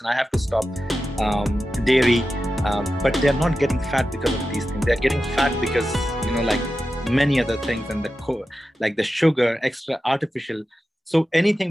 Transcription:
0.34 analog synth bass F#1, analog synth pad F#3 C#4 E4 A4, kick, closed hi-hat
0.48 analog synth bass F#1, closed hi-hat
0.62 analog synth bass F#2, closed hi-hat
0.76 analog synth bass F#1, closed hi-hat
0.90 analog synth bass F#1, snare, closed hi-hat
1.04 analog synth bass E1, closed hi-hat
1.18 analog synth bass F#1, closed hi-hat
1.32 analog synth bass F#1, closed hi-hat
1.46 analog synth bass F#1, kick, closed hi-hat
1.60 analog synth bass F#1, closed hi-hat
1.74 analog synth bass F#1, kick, closed hi-hat
1.88 analog synth bass F#1, closed hi-hat
2.02 analog synth bass F#1, snare, closed hi-hat
2.16 analog synth bass F#1, closed hi-hat
2.30 analog synth bass F#1, closed hi-hat
2.44 analog synth bass F#1, closed hi-hat
2.58 analog synth bass F#1, kick, closed hi-hat
2.72 analog synth bass F#1, closed hi-hat
2.86 analog synth bass F#2, closed hi-hat
3.00 analog synth bass F#1, closed hi-hat
3.14 analog synth bass F#1, snare, closed hi-hat
3.28 analog synth bass E1, snare, closed hi-hat
3.42 analog synth bass F#1, closed hi-hat
3.56 analog synth bass F#1, closed hi-hat
3.70 analog synth bass F#1, kick, closed hi-hat
3.84 analog synth bass F#1, closed hi-hat
3.98 analog synth bass F#1, kick, closed hi-hat
4.12 analog synth bass F#1, closed hi-hat
4.26 analog synth bass F#1, snare, closed hi-hat
4.40 analog synth bass F#1, snare, closed hi-hat
4.54 analog synth bass F#1, closed hi-hat
4.68 analog synth bass F#1, closed hi-hat
4.82 analog synth bass E1, analog synth pad E3 B3 F#4 G#4, kick, closed hi-hat
4.96 analog synth bass E1, closed hi-hat
5.10 analog synth bass E2, lead electric guitar G#4, string machine G#4, closed hi-hat
5.24 analog synth bass E1, closed hi-hat
5.38 analog synth bass E1, snare, closed hi-hat
5.52 analog synth bass D1, closed hi-hat
5.66 analog synth bass E1, string machine A4, lead electric guitar A4, closed hi-hat
5.80 analog synth bass E1, closed hi-hat
5.94 analog synth bass E1, string machine B4, lead electric guitar B4, kick, closed hi-hat
6.08 analog synth bass E1, closed hi-hat
6.22 analog synth bass E1, kick, closed hi-hat
6.37 analog synth bass E1, closed hi-hat
6.50 analog synth bass E1, snare, closed hi-hat
6.64 analog synth bass E1, closed hi-hat
6.78 analog synth bass E1, closed hi-hat
6.93 analog synth bass E1, closed hi-hat
7.07 analog synth bass C#2, analog synth pad C#3 C#4 E4, string machine C#5, lead electric guitar C#5, kick, closed hi-hat
7.20 analog synth bass C#2, closed hi-hat
7.35 analog synth bass G#1, closed hi-hat
7.49 analog synth bass C#2, closed hi-hat
7.63 analog synth bass C#2, snare, closed hi-hat
7.77 analog synth bass B1, snare, closed hi-hat
7.91 analog synth bass C#2, closed hi-hat
8.05 analog synth bass C#2, closed hi-hat
8.19 analog synth bass C#2, kick, closed hi-hat
8.33 analog synth bass C#2, closed hi-hat
8.47 analog synth bass C#2, kick, closed hi-hat
8.61 analog synth bass C#2, closed hi-hat
8.75 analog synth bass C#2, snare, closed hi-hat
8.89 analog synth bass C#2, snare, closed hi-hat
9.03 analog synth bass C#2, closed hi-hat
9.17 analog synth bass C#2, closed hi-hat

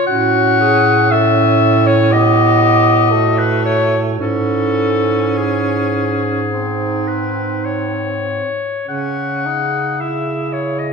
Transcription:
0.06 bass clarinet A2, tenor saxophone C#4, clarinet F#4 F#5
0.61 clarinet G#4
1.11 tenor saxophone C#4, clarinet A4 E5
1.86 clarinet C#5
2.11 tenor saxophone B3, clarinet G4 D#5
2.62 clarinet G4
3.11 tenor saxophone A3, clarinet F#4
3.38 clarinet B4
3.65 clarinet C#5
4.19 bass clarinet G#2, tenor saxophone C#4, clarinet E4 A4
5.37 clarinet G#4
6.50 tenor saxophone C4, clarinet D#4
7.07 clarinet B4
7.65 clarinet C#5
8.87 bass clarinet C#3, tenor saxophone C#4, clarinet G#4 F#5
9.46 tenor saxophone D#4
10.00 tenor saxophone E4, clarinet E5
10.52 clarinet C#5
10.79 clarinet D#5

